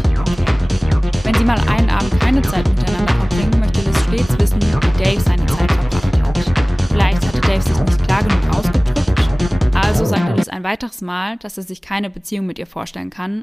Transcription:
<<
  \new Staff \with { instrumentName = "Acid bass" } { \clef bass \time 4/4 \tempo 4 = 138 ees,16 f16 f16 f,16 b,16 f,16 ges,16 ees,16 f16 f16 f,16 b,16 f,16 ges,16 ees,16 f16 | f16 f,16 b,16 f,16 ges,16 ees,16 f16 f16 f,16 b,16 aes16 aes16 bes,16 f,16 f16 ees,16 | b,16 f,16 ges,16 ees,16 f16 f16 f,16 b,16 f,16 ges,16 ees,16 f16 f16 f,16 b,16 f,16 | ges,16 ees,16 f16 f16 f,16 b,16 f,16 ges,16 ees,16 f16 f16 f,16 b,16 f,16 ges,16 ees,16 |
f16 f16 f,16 b,16 f,16 ges,16 ees,16 f16 f16 f,16 b,16 f,16 ges,16 ees,16 f16 f16 | f,16 b,16 f,16 ges,16 ees,16 f16 f16 f,16 b,16 f,16 ees,16 f16 f,16 f16 aes,16 f16 | }
  \new Staff \with { instrumentName = "Analog synth bass" } { \clef bass \time 4/4 r8 f,,16 f,,16 r8 f,,16 f,,16 r8 f,,16 f,,16 r8 f,,16 f,,16 | r8 f,,16 c,16 r8 f,,16 f,,16 r8 f,,16 f,,16 r8 f,,16 f,,16 | r8 f,,16 f,,16 r8 f,,16 f,,16 r8 f,,16 f,,16 r8 f,,16 f,,16 | r8 f,,16 c,16 r8 f,,16 f,,16 r8 f,,16 f,,16 r8 ges,,16 ges,,16 |
r8 f,,16 f,,16 r8 f,,16 f,,16 r8 f,,16 f,,16 r8 f,,16 f,,16 | r8 f,,16 c,16 r8 f,,16 f,,16 r8 f,,16 f,,16 r4 | }
  \new DrumStaff \with { instrumentName = "Drums" } \drummode { \time 4/4 <hh bd>16 hh16 <hh hho>16 hh16 <hc hh bd sn>16 hh16 <hh hho>16 hh16 <hh bd>16 hh16 <hh hho>16 hh16 <hc hh bd sn>16 <hh sn>16 <hh hho>16 hh16 | <hh bd>16 hh16 <hh hho>16 hh16 <hc hh bd sn>16 hh16 <hh hho>16 <hh sn>16 <hh bd>16 hh16 <hh hho sn>16 hh16 <hc hh bd sn>16 <hh sn>16 <hh hho>16 hh16 | <hh bd>16 hh16 <hh hho>16 hh16 <hc hh bd sn>16 hh16 <hh hho>16 hh16 <hh bd>16 hh16 <hh hho>16 hh16 <hc hh bd sn>16 <hh sn>16 <hh hho>16 hh16 | <hh bd>16 hh16 <hh hho>16 hh16 <hc hh bd sn>16 hh16 <hh hho>16 <hh sn>16 <hh bd>16 hh16 <hh hho sn>16 hh16 <hc hh bd sn>16 <hh sn>16 <hh hho>16 hh16 |
<hh bd>16 hh16 <hh hho>16 hh16 <hc hh bd sn>16 hh16 <hh hho>16 hh16 <hh bd>16 hh16 <hh hho>16 hh16 <hc hh bd sn>16 <hh sn>16 hho16 hh16 | <hh bd>16 hh16 <hh hho>16 hh16 <hc hh bd sn>16 hh16 hho16 hh16 <hh bd>16 hh16 <hh hho sn>16 <hh sn>16 r16 sn8 sn16 | }
>>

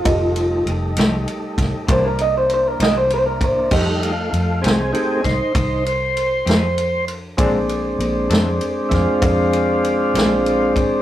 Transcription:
<<
  \new Staff \with { instrumentName = "Clean electric guitar" } { \time 12/8 \key f \mixolydian \tempo 4. = 65 f'4 r2 c''16 bes'16 ees''16 c''16 c''16 bes'16 ees''16 c''16 c''16 bes'16 c''8 | r1. | r1. | }
  \new Staff \with { instrumentName = "Upright piano" } { \time 12/8 \key f \mixolydian <g' a' ees''>2. <e' bes' d''>2. | <g' a' ees''>1. | <aes' c'' d''>1. | }
  \new Staff \with { instrumentName = "Tonewheel organ" } { \time 12/8 \key f \mixolydian << { <g a ees'>2. <e bes d'>2. | r8 <a e' f'>8 <a f'>8 <c' aes'>8 <c' aes'>8 <ees' c''>8 <ees' c''>8 c''2 r8 | r2 r8 <e' f'>2. c'8 | } \\ { r1. | <g a ees'>8 r4. <a ees' g'>8 r2. r8 | <aes c' d'>1. | } >> }
  \new Staff \with { instrumentName = "Clean electric guitar" } { \time 12/8 \key f \mixolydian r4. <f a ees' g'>8 r4 <c e bes d'>8 r4 <c e bes d'>8 r4 | <f a ees' g'>8 r4 <f a ees' g'>8 r2 r8 <f a ees' g'>8 r4 | <bes, aes c' d'>8 r4 <bes, aes c' d'>8 r2 r8 <bes, aes c' d'>8 r4 | }
  \new Staff \with { instrumentName = "Fingered electric bass" } { \clef bass \time 12/8 \key f \mixolydian f,,4 f,,8 c,8 r8 c,16 r16 c,4. c,4. | f,4 f,8 c,8 r8 c,16 r16 c,4. f,4. | bes,,4 bes,,8 f,8 r8 f,16 r16 f,4. bes,,4. | }
  \new DrumStaff \with { instrumentName = "Drums" } \drummode { \time 12/8 <bd cymr>8 cymr8 cymr8 <cymr sn>8 cymr8 <bd cymr sn>8 <bd cymr>8 cymr8 cymr8 <cymr sn>8 cymr8 <bd cymr>8 | <cymc bd>8 cymr8 cymr8 <cymr sn>8 cymr8 <bd cymr sn>8 <bd cymr>8 cymr8 cymr8 <cymr sn>8 cymr8 cymr8 | <bd cymr>8 cymr8 cymr8 <cymr sn>8 cymr8 <bd cymr sn>8 <bd cymr>8 cymr8 cymr8 <cymr sn>8 cymr8 <bd cymr>8 | }
>>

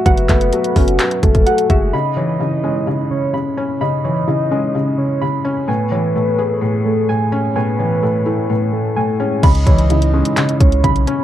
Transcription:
<<
  \new Staff \with { instrumentName = "Synth keys" } { \time 4/4 \key cis \minor \tempo 4 = 128 <a fis' e'' fis''>8 e''8 a'8 fis'4 a8 fis''8 e''8 | b''8 cis''8 e'8 cis'4 cis8 b''8 cis''8 | b''8 cis''8 e'8 cis'4 cis8 b''8 cis''8 | gis''8 cis''8 a'8 gis'4 a8 gis''8 cis''8 |
gis''8 cis''8 a'8 e'4 a8 gis''8 cis''8 | b''8 cis''8 e'8 cis'4 cis8 b''8 cis''8 | }
  \new Staff \with { instrumentName = "Soft synth lead" } { \time 4/4 \key cis \minor b'2~ b'8 a'4 gis'8 | dis''2~ dis''8 cis''8 r4 | dis''2~ dis''8 cis''8 r4 | b'2~ b'8 a'8 r4 |
b'2~ b'8 a'4 gis'8 | dis''2~ dis''8 cis''8 r4 | }
  \new Staff \with { instrumentName = "Felt piano" } { \clef bass \time 4/4 \key cis \minor <fis fis'>8 a8 fis8 cis'8 fis4 fis8 fis'8 | cis8 e8 cis8 gis8 cis4 cis8 cis'8 | cis8 e8 cis8 gis8 cis4 cis8 cis'8 | a,8 e8 a,8 gis'8 a,4 a,8 cis'8 |
a,8 e8 a,8 a8 a,4 a,8 cis'8 | cis8 e8 cis8 gis8 cis4 cis8 cis'8 | }
  \new Staff \with { instrumentName = "808-style bass" } { \clef bass \time 4/4 \key cis \minor fis,,8 fis,,8 r8 fis,,8 r8 fis,,8 r8 fis,,8 | r1 | r1 | r1 |
r1 | cis,8 cis,4~ cis,16 r8. cis,8 b,,8 r8 | }
  \new DrumStaff \with { instrumentName = "Drums" } \drummode { \time 4/4 <hh bd>16 hh16 <hc hh bd>16 hh16 hh16 hh16 <hho bd>16 hh16 <hc hh>16 hh16 <hh bd>16 <hh bd>16 hh16 hh16 <hh bd>8 | r4 r4 r4 r4 | r4 r4 r4 r4 | r4 r4 r4 r4 |
r4 r4 r4 r4 | <cymc hh bd>16 hh16 <hh bd>16 hh16 hh16 hh8 hh16 <hc hh>16 hh16 <hh bd>16 hh16 <hh bd>16 hh16 hh8 | }
>>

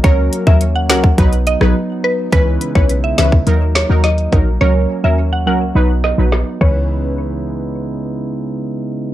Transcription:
<<
  \new Staff \with { instrumentName = "Synth pluck" } { \time 4/4 \key cis \dorian \tempo 4 = 105 cis''8 r16 e''16 r16 fis''16 fis''16 r8. dis''16 r8. b'16 r16 | b'8 r16 cis''16 r16 e''16 e''16 r8. cis''16 r16 dis''8. r16 | cis''8 r16 e''16 r16 fis''16 fis''16 r8. dis''16 r8. cis''8~ | cis''2. r4 | }
  \new Staff \with { instrumentName = "Synth stab" } { \time 4/4 \key cis \dorian <fis cis' ais'>8. <fis cis' ais'>16 r8 <fis cis' ais'>16 r16 <fis dis' b'>16 r8 <fis dis' b'>16 r4 | <e cis' b'>8. <e cis' b'>16 r8 <e cis' b'>16 r16 <fis dis' ais'>16 r8 <fis dis' ais'>16 r8 <fis dis' ais'>16 r16 | <fis cis' ais'>8. <fis cis' ais'>16 r8 <fis cis' ais'>16 r16 <fis dis' b'>16 r8 <fis dis' b'>16 r8 <e cis' b'>8~ | <e cis' b'>1 | }
  \new Staff \with { instrumentName = "Pipe organ" } { \time 4/4 \key cis \dorian cis'2 dis'2 | <cis gis e'>2 r2 | cis'2 dis'4. <cis gis b dis' e'>8~ | <cis gis b dis' e'>1 | }
  \new Staff \with { instrumentName = "Pipe organ" } { \time 4/4 \key cis \dorian << { ais2 b2 | dis'2 ais2~ | ais2 b4. r8 | r1 | } \\ { fis1 | b2 fis2~ | fis2.~ fis8 r8 | r1 | } >> }
  \new Staff \with { instrumentName = "808-style bass" } { \clef bass \time 4/4 \key cis \dorian cis,8 r16 dis,8. cis,8 b,,8. ais,,16 r4 | cis,8 r16 b,,8. cis,8 dis,8. dis,8. ais,,8 | cis,8 r16 dis,8. cis,8 b,,8. ais,,8 r16 cis,8~ | cis,1 | }
  \new DrumStaff \with { instrumentName = "Drums" } \drummode { \time 4/4 <hh bd>8 hh16 bd16 hh8 <hh sn>16 bd16 <hh bd>16 hh16 hh16 ss16 r4 | <hh bd>8 hh16 bd16 hh8 <hh sn>16 bd16 hh8 <hh sn>8 <hh sn>16 hh16 <hh bd>8 | r4 r4 r8 sn8 sn8 <cymc bd>8 | r4 r4 r4 r4 | }
>>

